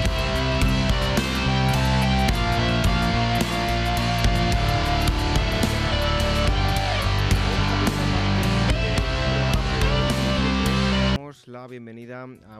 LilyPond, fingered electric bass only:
\new Staff \with { instrumentName = "Fingered electric bass" } { \clef bass \time 4/4 \key c \mixolydian \tempo 4 = 108 c,8 c,8 c,8 c,8 c,8 c,8 c,4 | bes,,8 bes,,8 bes,,8 bes,,8 bes,,8 bes,,8 bes,,4 | d,,8 d,,8 r8 d,,8 d,,8 d,,8 d,,8 g,,8 | g,,8 g,,8 g,,8 g,,8 g,,8 g,,8 bes,,4 |
c,8 c,8 c,8 c,8 c,8 c,8 c,4 | }